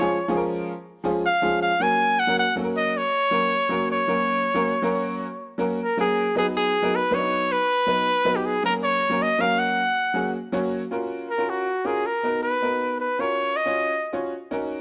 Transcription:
Already playing: C#5
0.00 F3 G#3 C#4 F4 G#4
0.28 F3 G#3 C#4 F4 G#4
0.36 A#4
1.04 F3 G#3 C#4 F4 G#4
1.26 F5
1.42 F3 G#3 C#4 F4 G#4
1.62 F5
1.80 F#3 A#3 C#4 F#4 A#4 G#5
2.19 F#5
2.27 F#3 A#3 C#4 F#4 A#4
2.39 F#5
2.56 F#3 A#3 C#4 F#4 A4
2.64 A#4
2.77 D#5
2.97 C#5
3.31 F#3 A#3 C#4 F#4 A#4
3.69 F#3 A#3 C#4 F#4 A#4
3.91 C#5
4.08 F#3 A#3 C#4 F#4 A#4
4.54 F#3 A#3 C#4 F#4 A#4
4.82 F#3 A#3 C#4 F#4 A#4
5.58 F#3 A#3 C#4 F#4 A#4
5.81 A#4
5.97 F#3 A#3 C#4 F#4 G#4 A#4
6.35 F#3 B3 D#4 F#4 G#4 B4
6.57 G#4
6.82 F#3 B3 D#4 F#4 A#4
6.96 B4
7.11 F#3 B3 D4 F#4 B4 C#5
7.18 D#4
7.52 B4
7.86 F#3 B3 D#4 F#4 B4
8.25 F#3 B3 D#4 F#4 B4
8.36 G4
8.45 G#4
8.63 F#3 A#3 C#4 F#4 A#4
8.83 C#5
9.09 F#3 A#3 C#4 F#4 A#4
9.22 D#5
9.39 F#3 A#3 C#4 F#4 A#4 F5
9.59 F#5
10.14 F#3 A#3 C#4 F#4 G#4
10.52 F#3 A#3 C#4 F#4 C#5
10.91 C#4 F4 F#4 A#4
11.30 A#4
11.38 C#4 F4 F#4 A#4
11.50 F#4
11.84 C#4 F4 F#4 G#4 A#4
12.06 A#4
12.23 B3 D#4 F#4 A#4
12.43 B4
12.62 B3 D#4 F#4 A#4
13.00 B4
13.19 C#4 F4 F#4 A#4 C#5
13.57 D#5
13.65 C#4 F4 F#4 C#5
14.13 C#4 F4 F#4 C#5
14.51 C#4 D#4 F#4 A#4

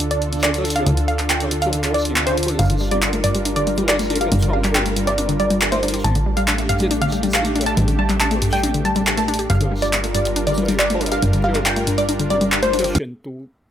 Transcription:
Already playing: D2 D3 D4 F4 A4
0.00 closed hi-hat
0.11 D5, closed hi-hat
0.22 closed hi-hat
0.33 closed hi-hat
0.43 D5, clap, closed hi-hat
0.54 closed hi-hat
0.65 closed hi-hat
0.70 closed hi-hat
0.76 F5, closed hi-hat
0.86 D2, closed hi-hat
0.97 closed hi-hat
1.08 F5, closed hi-hat
1.19 clap, closed hi-hat
1.30 G5, clap, closed hi-hat
1.40 closed hi-hat
1.51 closed hi-hat
1.62 F5, closed hi-hat
1.73 closed hi-hat
1.84 clap, closed hi-hat
1.94 D5, closed hi-hat
2.05 closed hi-hat
2.16 clap, closed hi-hat
2.27 C5, closed hi-hat
2.37 closed hi-hat
2.43 closed hi-hat
2.48 closed hi-hat
2.59 G1 G3 A#4 F5, closed hi-hat
2.70 D3, closed hi-hat
2.81 G3
2.91 G3 D5, closed hi-hat
3.02 D4, clap, closed hi-hat
3.13 A3, closed hi-hat
3.24 G2 D5, closed hi-hat
3.35 G3, closed hi-hat
3.45 D4, closed hi-hat
3.56 D3 D5, closed hi-hat
3.67 G3, closed hi-hat
3.78 G3, closed hi-hat
3.89 G4 D5, clap, closed hi-hat
3.99 A3, closed hi-hat
4.10 D4, closed hi-hat
4.16 closed hi-hat
4.21 G4 F5, closed hi-hat
4.32 G1 G3, closed hi-hat
4.42 D3, closed hi-hat
4.53 G3 F5
4.64 G3, clap, closed hi-hat
4.75 D4 G5, clap, closed hi-hat
4.86 A3, closed hi-hat
4.96 G2, closed hi-hat
5.07 G3 D5, closed hi-hat
5.18 D4, closed hi-hat
5.29 D3, closed hi-hat
5.40 G3 D5, closed hi-hat
5.50 G3, closed hi-hat
5.61 G4, clap, closed hi-hat
5.72 A3 C5, closed hi-hat
5.83 D4, closed hi-hat
5.88 closed hi-hat
5.94 G4, closed hi-hat
6.04 A1 G3 A3 D4 G4 A5, closed hi-hat
6.15 D3, closed hi-hat
6.26 G3
6.37 G3 F5, closed hi-hat
6.48 D4, clap, closed hi-hat
6.58 A3, closed hi-hat
6.69 G2 F5, closed hi-hat
6.80 G3, closed hi-hat
6.91 D4, closed hi-hat
7.02 D3 F5, closed hi-hat
7.12 G3, closed hi-hat
7.23 G3, closed hi-hat
7.34 G4 F5, clap, closed hi-hat
7.45 A3, closed hi-hat
7.55 D4, closed hi-hat
7.61 closed hi-hat
7.66 G4 A5, closed hi-hat
7.77 A1 G3, closed hi-hat
7.88 D3, closed hi-hat
7.99 G3 A5
8.09 G3, clap, closed hi-hat
8.20 D4 A5, clap, closed hi-hat
8.31 A3, closed hi-hat
8.42 G2, closed hi-hat
8.53 G3 G5, closed hi-hat
8.63 D4, closed hi-hat
8.74 D3, closed hi-hat
8.85 G3 A5, closed hi-hat
8.96 G3, closed hi-hat
9.07 G4, clap, closed hi-hat
9.17 A3 A5, closed hi-hat
9.28 D4, closed hi-hat
9.34 closed hi-hat
9.39 G4, closed hi-hat
9.50 G1 G3 D4 F4 A#4 F5, closed hi-hat
9.61 D3, closed hi-hat
9.71 G3
9.82 G3 D5, closed hi-hat
9.93 D4, clap, closed hi-hat
10.04 A3, closed hi-hat
10.14 G2 D5, closed hi-hat
10.25 G3, closed hi-hat
10.36 D4, closed hi-hat
10.47 D3 D5, closed hi-hat
10.58 G3, closed hi-hat
10.68 G3, closed hi-hat
10.79 G4 D5, clap, closed hi-hat
10.90 A3, closed hi-hat
11.01 D4, closed hi-hat
11.06 closed hi-hat
11.12 G4 F5, closed hi-hat
11.22 G1 G3, closed hi-hat
11.33 D3, closed hi-hat
11.44 G3 F5
11.55 G3, clap, closed hi-hat
11.66 D4 G5, clap, closed hi-hat
11.76 A3, closed hi-hat
11.87 G2, closed hi-hat
11.98 G3 D5, closed hi-hat
12.09 D4, closed hi-hat
12.19 D3, closed hi-hat
12.30 G3 D5, closed hi-hat
12.41 G3, closed hi-hat
12.52 G4, clap, closed hi-hat
12.63 A3 C5, closed hi-hat
12.73 D4, closed hi-hat
12.79 closed hi-hat
12.84 G4, closed hi-hat
12.95 D2 D3 G3 A4 F5, closed hi-hat

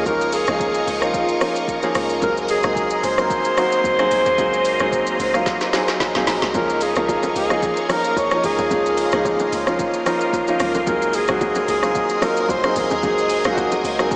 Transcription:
Already playing: F3 A#3 C#4 D#4 G#4 A#4 D#5 F5 C#6
0.06 C#2 F3 A#3 C#4 D#4 F4 A#4, kick, shaker
0.21 shaker
0.32 G#4, open hi-hat, shaker
0.47 C#2 F3 A#3 C#4 D#4 G#4, cross-stick, shaker
0.60 kick, shaker
0.74 shaker
0.87 C#2, open hi-hat, shaker
1.02 F3 A#3 C#4 D#4 F4 G#4, cross-stick, shaker
1.14 kick, shaker
1.29 shaker
1.41 F3 A#3 C#4 D#4 F4, cross-stick, open hi-hat, shaker
1.56 shaker
1.68 kick, shaker
1.83 F3 A#3 C#4 D#4 G#4, shaker
1.95 C#2, cross-stick, open hi-hat, shaker
2.10 shaker
2.22 C#2 F#3 A#3 C4 D#4 G#4 A#4 D#5 G#5 C6, kick, shaker
2.37 shaker
2.49 G#4, open hi-hat, shaker
2.63 C#2 F#3 A#3 C4 D#4 G#4, cross-stick, shaker
2.76 kick, shaker
2.90 shaker
3.03 C#2 C5, open hi-hat, shaker
3.18 F#3 A#3 C4 D#4 A#4, cross-stick, shaker
3.30 kick, shaker
3.45 shaker
3.57 F#3 A#3 C4 D#4 F#4, cross-stick, open hi-hat, shaker
3.72 shaker
3.84 C2, kick, shaker
3.99 F#3 A#3 C4 D#4 G#4, cross-stick, shaker
4.11 C2, open hi-hat, shaker
4.26 D#2, shaker
4.38 C#2 F#3 A#3 C4 D#4 G#4 A#5, kick, shaker
4.53 shaker
4.65 open hi-hat, shaker
4.79 C#2 F#3 A#3 C4 D#4 G#4, cross-stick, shaker
4.92 kick, shaker
5.07 shaker
5.19 C#2, open hi-hat, shaker
5.34 F#3 A#3 C4 D#4 F4, cross-stick, shaker
5.46 kick, snare, shaker
5.61 snare, shaker
5.73 F#3 A#3 C4 D#4 G#4, snare, open hi-hat, shaker
5.88 snare, shaker
6.00 kick, snare, shaker
6.15 C2 F#3 A#3 C4 D#4 G#4, snare, shaker
6.27 A#1, snare, open hi-hat, shaker
6.42 C2, snare, shaker
6.54 C#2 F3 A#3 C#4 D#4 G#4 A#4 D#5 F5 C#6, kick, low conga, shaker
6.70 shaker
6.81 G#4, open hi-hat, shaker
6.96 C#2 F3 A#3 C#4 D#4 A#4, cross-stick, shaker
7.08 kick, high bongo, shaker
7.23 low bongo, shaker
7.36 C#2 G#4, open hi-hat, shaker
7.50 F3 A#3 C#4 D#4 G#4, cross-stick, high bongo, shaker
7.62 kick, low conga, shaker
7.77 shaker
7.89 F3 A#3 C#4 D#4 A#4, cross-stick, open hi-hat, high bongo, low bongo, shaker
8.04 shaker
8.16 A#1 C#5, kick, high bongo, shaker
8.31 F3 A#3 C#4 D#4 A#4, cross-stick, shaker
8.44 C#2 G#4, open hi-hat, low conga, shaker
8.58 D#2, low bongo, shaker
8.70 C#2 F3 A#3 C#4 D#4 G#4 C6, kick, low conga, shaker
8.86 shaker
8.97 open hi-hat, shaker
9.12 C#2 F3 A#3 C#4 D#4 G#4, cross-stick, shaker
9.25 kick, high bongo, shaker
9.39 low bongo, shaker
9.52 C#2, open hi-hat, shaker
9.67 F3 A#3 C#4 D#4 F4, cross-stick, high bongo, shaker
9.79 kick, low conga, shaker
9.94 shaker
10.06 F3 A#3 C#4 D#4 A#4, cross-stick, open hi-hat, high bongo, low bongo, shaker
10.21 shaker
10.33 kick, high bongo, shaker
10.48 F3 A#3 C#4 D#4 F4, shaker
10.60 C#2, cross-stick, open hi-hat, low conga, shaker
10.75 low bongo, shaker
10.87 C#2 F#3 A#3 C4 D#4 G#4 A#4 D#5 G#5, kick, low conga, shaker
11.02 shaker
11.13 G#4, open hi-hat, shaker
11.28 C#2 F#3 A#3 C4 D#4 F#4, cross-stick, shaker
11.41 kick, high bongo, shaker
11.55 low bongo, shaker
11.68 C#2 G#4, open hi-hat, shaker
11.83 F#3 A#3 C4 D#4 F4, cross-stick, high bongo, shaker
11.95 kick, low conga, shaker
12.09 shaker
12.22 F#3 A#3 C4 D#4 F4 A#4, cross-stick, open hi-hat, high bongo, low bongo, shaker
12.37 shaker
12.49 C2 C5, kick, high bongo, shaker
12.64 F#3 A#3 C4 D#4 G#4, cross-stick, shaker
12.76 C2 G#4, open hi-hat, low conga, shaker
12.91 D#2, low bongo, shaker
13.03 C#2 F#3 A#3 C4 D#4 G#4, kick, low conga, shaker
13.18 shaker
13.30 open hi-hat, shaker
13.44 C#2 F#3 A#3 C4 D#4 F4, cross-stick, shaker
13.53 F#4
13.57 kick, high bongo, shaker
13.72 low bongo, shaker
13.84 C#2, open hi-hat, shaker
13.99 F#3 A#3 C4 D#4 G#4, cross-stick, high bongo, shaker
14.11 kick, low conga, shaker

